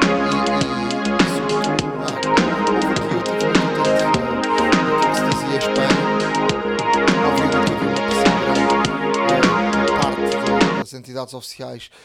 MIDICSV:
0, 0, Header, 1, 4, 480
1, 0, Start_track
1, 0, Tempo, 588235
1, 1460, Time_signature, 4, 2, 24, 8
1, 8830, End_track
2, 0, Start_track
2, 0, Title_t, "Analog synth pad"
2, 0, Program_c, 0, 89
2, 0, Note_on_c, 0, 56, 85
2, 0, Note_on_c, 0, 61, 75
2, 0, Note_on_c, 0, 65, 74
2, 0, Note_on_c, 0, 68, 93
2, 1427, Note_off_c, 0, 56, 0
2, 1427, Note_off_c, 0, 61, 0
2, 1427, Note_off_c, 0, 65, 0
2, 1440, Note_off_c, 0, 68, 0
2, 1459, Note_on_c, 0, 56, 85
2, 1459, Note_on_c, 0, 60, 75
2, 1459, Note_on_c, 0, 63, 75
2, 1459, Note_on_c, 0, 70, 90
2, 5267, Note_off_c, 0, 60, 0
2, 5267, Note_off_c, 0, 63, 0
2, 5301, Note_on_c, 0, 61, 74
2, 5301, Note_on_c, 0, 65, 76
2, 8830, Note_off_c, 0, 56, 0
2, 8830, Note_off_c, 0, 61, 0
2, 8830, Note_off_c, 0, 65, 0
2, 8830, Note_off_c, 0, 70, 0
2, 8830, End_track
3, 0, Start_track
3, 0, Title_t, "Analog synth bass"
3, 0, Program_c, 1, 38
3, 20, Note_on_c, 1, 37, 112
3, 114, Note_off_c, 1, 37, 0
3, 140, Note_on_c, 1, 37, 77
3, 233, Note_off_c, 1, 37, 0
3, 260, Note_on_c, 1, 37, 96
3, 353, Note_off_c, 1, 37, 0
3, 379, Note_on_c, 1, 37, 85
3, 473, Note_off_c, 1, 37, 0
3, 500, Note_on_c, 1, 37, 107
3, 593, Note_off_c, 1, 37, 0
3, 619, Note_on_c, 1, 37, 80
3, 713, Note_off_c, 1, 37, 0
3, 859, Note_on_c, 1, 37, 82
3, 953, Note_off_c, 1, 37, 0
3, 980, Note_on_c, 1, 32, 94
3, 1074, Note_off_c, 1, 32, 0
3, 1099, Note_on_c, 1, 32, 80
3, 1193, Note_off_c, 1, 32, 0
3, 1219, Note_on_c, 1, 32, 94
3, 1313, Note_off_c, 1, 32, 0
3, 1339, Note_on_c, 1, 32, 88
3, 1433, Note_off_c, 1, 32, 0
3, 1459, Note_on_c, 1, 32, 109
3, 1553, Note_off_c, 1, 32, 0
3, 1579, Note_on_c, 1, 32, 78
3, 1673, Note_off_c, 1, 32, 0
3, 1819, Note_on_c, 1, 32, 81
3, 1913, Note_off_c, 1, 32, 0
3, 1939, Note_on_c, 1, 39, 104
3, 2033, Note_off_c, 1, 39, 0
3, 2060, Note_on_c, 1, 36, 79
3, 2154, Note_off_c, 1, 36, 0
3, 2180, Note_on_c, 1, 36, 94
3, 2274, Note_off_c, 1, 36, 0
3, 2299, Note_on_c, 1, 36, 78
3, 2393, Note_off_c, 1, 36, 0
3, 2419, Note_on_c, 1, 32, 104
3, 2513, Note_off_c, 1, 32, 0
3, 2540, Note_on_c, 1, 32, 80
3, 2634, Note_off_c, 1, 32, 0
3, 2780, Note_on_c, 1, 32, 85
3, 2874, Note_off_c, 1, 32, 0
3, 2899, Note_on_c, 1, 32, 100
3, 2993, Note_off_c, 1, 32, 0
3, 3020, Note_on_c, 1, 32, 81
3, 3114, Note_off_c, 1, 32, 0
3, 3140, Note_on_c, 1, 32, 97
3, 3234, Note_off_c, 1, 32, 0
3, 3260, Note_on_c, 1, 32, 83
3, 3354, Note_off_c, 1, 32, 0
3, 3380, Note_on_c, 1, 39, 106
3, 3473, Note_off_c, 1, 39, 0
3, 3500, Note_on_c, 1, 39, 79
3, 3593, Note_off_c, 1, 39, 0
3, 3740, Note_on_c, 1, 39, 83
3, 3834, Note_off_c, 1, 39, 0
3, 3860, Note_on_c, 1, 32, 108
3, 3954, Note_off_c, 1, 32, 0
3, 3980, Note_on_c, 1, 32, 79
3, 4073, Note_off_c, 1, 32, 0
3, 4101, Note_on_c, 1, 32, 92
3, 4194, Note_off_c, 1, 32, 0
3, 4221, Note_on_c, 1, 32, 82
3, 4314, Note_off_c, 1, 32, 0
3, 4340, Note_on_c, 1, 32, 102
3, 4433, Note_off_c, 1, 32, 0
3, 4460, Note_on_c, 1, 32, 84
3, 4554, Note_off_c, 1, 32, 0
3, 4699, Note_on_c, 1, 32, 83
3, 4793, Note_off_c, 1, 32, 0
3, 4819, Note_on_c, 1, 32, 96
3, 4913, Note_off_c, 1, 32, 0
3, 4939, Note_on_c, 1, 32, 79
3, 5033, Note_off_c, 1, 32, 0
3, 5060, Note_on_c, 1, 32, 95
3, 5154, Note_off_c, 1, 32, 0
3, 5180, Note_on_c, 1, 32, 84
3, 5274, Note_off_c, 1, 32, 0
3, 5300, Note_on_c, 1, 37, 101
3, 5394, Note_off_c, 1, 37, 0
3, 5420, Note_on_c, 1, 37, 80
3, 5514, Note_off_c, 1, 37, 0
3, 5660, Note_on_c, 1, 37, 83
3, 5754, Note_off_c, 1, 37, 0
3, 5780, Note_on_c, 1, 32, 108
3, 5874, Note_off_c, 1, 32, 0
3, 5900, Note_on_c, 1, 41, 77
3, 5993, Note_off_c, 1, 41, 0
3, 6019, Note_on_c, 1, 41, 94
3, 6113, Note_off_c, 1, 41, 0
3, 6139, Note_on_c, 1, 41, 80
3, 6233, Note_off_c, 1, 41, 0
3, 6260, Note_on_c, 1, 37, 104
3, 6353, Note_off_c, 1, 37, 0
3, 6379, Note_on_c, 1, 37, 82
3, 6473, Note_off_c, 1, 37, 0
3, 6619, Note_on_c, 1, 37, 83
3, 6713, Note_off_c, 1, 37, 0
3, 6740, Note_on_c, 1, 37, 102
3, 6833, Note_off_c, 1, 37, 0
3, 6860, Note_on_c, 1, 37, 80
3, 6954, Note_off_c, 1, 37, 0
3, 6980, Note_on_c, 1, 37, 92
3, 7074, Note_off_c, 1, 37, 0
3, 7100, Note_on_c, 1, 37, 85
3, 7194, Note_off_c, 1, 37, 0
3, 7220, Note_on_c, 1, 32, 110
3, 7313, Note_off_c, 1, 32, 0
3, 7340, Note_on_c, 1, 32, 78
3, 7434, Note_off_c, 1, 32, 0
3, 7579, Note_on_c, 1, 32, 83
3, 7673, Note_off_c, 1, 32, 0
3, 7699, Note_on_c, 1, 37, 106
3, 7793, Note_off_c, 1, 37, 0
3, 7819, Note_on_c, 1, 37, 82
3, 7913, Note_off_c, 1, 37, 0
3, 7939, Note_on_c, 1, 37, 91
3, 8033, Note_off_c, 1, 37, 0
3, 8060, Note_on_c, 1, 37, 80
3, 8153, Note_off_c, 1, 37, 0
3, 8180, Note_on_c, 1, 37, 107
3, 8274, Note_off_c, 1, 37, 0
3, 8299, Note_on_c, 1, 37, 83
3, 8393, Note_off_c, 1, 37, 0
3, 8540, Note_on_c, 1, 37, 81
3, 8634, Note_off_c, 1, 37, 0
3, 8659, Note_on_c, 1, 32, 100
3, 8753, Note_off_c, 1, 32, 0
3, 8780, Note_on_c, 1, 32, 76
3, 8830, Note_off_c, 1, 32, 0
3, 8830, End_track
4, 0, Start_track
4, 0, Title_t, "Drums"
4, 19, Note_on_c, 9, 38, 126
4, 19, Note_on_c, 9, 42, 96
4, 100, Note_off_c, 9, 38, 0
4, 100, Note_off_c, 9, 42, 0
4, 259, Note_on_c, 9, 42, 68
4, 341, Note_off_c, 9, 42, 0
4, 379, Note_on_c, 9, 42, 73
4, 461, Note_off_c, 9, 42, 0
4, 499, Note_on_c, 9, 36, 127
4, 499, Note_on_c, 9, 42, 97
4, 581, Note_off_c, 9, 36, 0
4, 581, Note_off_c, 9, 42, 0
4, 739, Note_on_c, 9, 42, 68
4, 821, Note_off_c, 9, 42, 0
4, 859, Note_on_c, 9, 42, 68
4, 940, Note_off_c, 9, 42, 0
4, 979, Note_on_c, 9, 38, 127
4, 979, Note_on_c, 9, 42, 99
4, 1060, Note_off_c, 9, 38, 0
4, 1060, Note_off_c, 9, 42, 0
4, 1219, Note_on_c, 9, 46, 83
4, 1300, Note_off_c, 9, 46, 0
4, 1339, Note_on_c, 9, 42, 75
4, 1420, Note_off_c, 9, 42, 0
4, 1458, Note_on_c, 9, 42, 97
4, 1459, Note_on_c, 9, 36, 126
4, 1540, Note_off_c, 9, 42, 0
4, 1541, Note_off_c, 9, 36, 0
4, 1699, Note_on_c, 9, 42, 74
4, 1699, Note_on_c, 9, 45, 60
4, 1781, Note_off_c, 9, 42, 0
4, 1781, Note_off_c, 9, 45, 0
4, 1819, Note_on_c, 9, 42, 70
4, 1900, Note_off_c, 9, 42, 0
4, 1938, Note_on_c, 9, 38, 127
4, 1938, Note_on_c, 9, 42, 98
4, 2020, Note_off_c, 9, 38, 0
4, 2020, Note_off_c, 9, 42, 0
4, 2178, Note_on_c, 9, 42, 73
4, 2260, Note_off_c, 9, 42, 0
4, 2298, Note_on_c, 9, 42, 69
4, 2380, Note_off_c, 9, 42, 0
4, 2418, Note_on_c, 9, 42, 97
4, 2418, Note_on_c, 9, 45, 90
4, 2419, Note_on_c, 9, 36, 127
4, 2500, Note_off_c, 9, 42, 0
4, 2500, Note_off_c, 9, 45, 0
4, 2501, Note_off_c, 9, 36, 0
4, 2538, Note_on_c, 9, 45, 92
4, 2620, Note_off_c, 9, 45, 0
4, 2659, Note_on_c, 9, 42, 67
4, 2740, Note_off_c, 9, 42, 0
4, 2779, Note_on_c, 9, 42, 65
4, 2860, Note_off_c, 9, 42, 0
4, 2899, Note_on_c, 9, 38, 127
4, 2899, Note_on_c, 9, 42, 100
4, 2980, Note_off_c, 9, 38, 0
4, 2980, Note_off_c, 9, 42, 0
4, 3139, Note_on_c, 9, 46, 78
4, 3221, Note_off_c, 9, 46, 0
4, 3259, Note_on_c, 9, 42, 68
4, 3341, Note_off_c, 9, 42, 0
4, 3379, Note_on_c, 9, 42, 94
4, 3380, Note_on_c, 9, 36, 127
4, 3461, Note_off_c, 9, 36, 0
4, 3461, Note_off_c, 9, 42, 0
4, 3619, Note_on_c, 9, 42, 69
4, 3701, Note_off_c, 9, 42, 0
4, 3739, Note_on_c, 9, 42, 66
4, 3821, Note_off_c, 9, 42, 0
4, 3859, Note_on_c, 9, 38, 126
4, 3859, Note_on_c, 9, 42, 97
4, 3941, Note_off_c, 9, 38, 0
4, 3941, Note_off_c, 9, 42, 0
4, 4099, Note_on_c, 9, 42, 66
4, 4181, Note_off_c, 9, 42, 0
4, 4219, Note_on_c, 9, 42, 70
4, 4301, Note_off_c, 9, 42, 0
4, 4339, Note_on_c, 9, 36, 127
4, 4339, Note_on_c, 9, 42, 94
4, 4421, Note_off_c, 9, 36, 0
4, 4421, Note_off_c, 9, 42, 0
4, 4579, Note_on_c, 9, 42, 62
4, 4661, Note_off_c, 9, 42, 0
4, 4699, Note_on_c, 9, 42, 63
4, 4780, Note_off_c, 9, 42, 0
4, 4819, Note_on_c, 9, 38, 121
4, 4819, Note_on_c, 9, 42, 96
4, 4900, Note_off_c, 9, 38, 0
4, 4900, Note_off_c, 9, 42, 0
4, 5059, Note_on_c, 9, 46, 74
4, 5140, Note_off_c, 9, 46, 0
4, 5179, Note_on_c, 9, 42, 68
4, 5261, Note_off_c, 9, 42, 0
4, 5299, Note_on_c, 9, 36, 125
4, 5299, Note_on_c, 9, 42, 91
4, 5381, Note_off_c, 9, 36, 0
4, 5381, Note_off_c, 9, 42, 0
4, 5539, Note_on_c, 9, 42, 67
4, 5539, Note_on_c, 9, 45, 67
4, 5620, Note_off_c, 9, 42, 0
4, 5620, Note_off_c, 9, 45, 0
4, 5659, Note_on_c, 9, 42, 64
4, 5740, Note_off_c, 9, 42, 0
4, 5779, Note_on_c, 9, 38, 121
4, 5779, Note_on_c, 9, 42, 88
4, 5860, Note_off_c, 9, 38, 0
4, 5860, Note_off_c, 9, 42, 0
4, 6019, Note_on_c, 9, 42, 65
4, 6101, Note_off_c, 9, 42, 0
4, 6139, Note_on_c, 9, 42, 65
4, 6220, Note_off_c, 9, 42, 0
4, 6259, Note_on_c, 9, 36, 127
4, 6259, Note_on_c, 9, 42, 94
4, 6259, Note_on_c, 9, 45, 95
4, 6341, Note_off_c, 9, 36, 0
4, 6341, Note_off_c, 9, 42, 0
4, 6341, Note_off_c, 9, 45, 0
4, 6379, Note_on_c, 9, 45, 97
4, 6461, Note_off_c, 9, 45, 0
4, 6499, Note_on_c, 9, 42, 61
4, 6580, Note_off_c, 9, 42, 0
4, 6619, Note_on_c, 9, 42, 63
4, 6701, Note_off_c, 9, 42, 0
4, 6740, Note_on_c, 9, 38, 123
4, 6740, Note_on_c, 9, 42, 93
4, 6821, Note_off_c, 9, 38, 0
4, 6821, Note_off_c, 9, 42, 0
4, 6979, Note_on_c, 9, 46, 78
4, 7061, Note_off_c, 9, 46, 0
4, 7100, Note_on_c, 9, 42, 68
4, 7181, Note_off_c, 9, 42, 0
4, 7219, Note_on_c, 9, 42, 87
4, 7220, Note_on_c, 9, 36, 119
4, 7301, Note_off_c, 9, 36, 0
4, 7301, Note_off_c, 9, 42, 0
4, 7460, Note_on_c, 9, 42, 65
4, 7541, Note_off_c, 9, 42, 0
4, 7580, Note_on_c, 9, 42, 62
4, 7661, Note_off_c, 9, 42, 0
4, 7699, Note_on_c, 9, 38, 119
4, 7699, Note_on_c, 9, 42, 92
4, 7781, Note_off_c, 9, 38, 0
4, 7781, Note_off_c, 9, 42, 0
4, 7940, Note_on_c, 9, 42, 63
4, 8021, Note_off_c, 9, 42, 0
4, 8059, Note_on_c, 9, 42, 66
4, 8141, Note_off_c, 9, 42, 0
4, 8179, Note_on_c, 9, 42, 92
4, 8180, Note_on_c, 9, 36, 127
4, 8261, Note_off_c, 9, 36, 0
4, 8261, Note_off_c, 9, 42, 0
4, 8419, Note_on_c, 9, 42, 61
4, 8501, Note_off_c, 9, 42, 0
4, 8540, Note_on_c, 9, 42, 64
4, 8621, Note_off_c, 9, 42, 0
4, 8660, Note_on_c, 9, 38, 114
4, 8660, Note_on_c, 9, 42, 93
4, 8741, Note_off_c, 9, 38, 0
4, 8741, Note_off_c, 9, 42, 0
4, 8830, End_track
0, 0, End_of_file